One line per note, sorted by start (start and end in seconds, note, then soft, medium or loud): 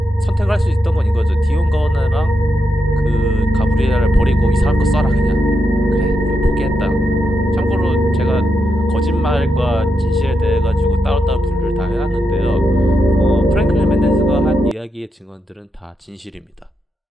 0.00 11.17 G1 medium
0.00 11.17 D2 medium
0.00 11.15 A#4 medium
11.16 14.71 G1 medium
11.16 14.71 D2 medium
11.16 14.71 F4 medium
11.16 14.71 A#4 medium
12.05 14.71 G4 medium
12.24 14.71 C5 medium
12.24 14.71 D5 medium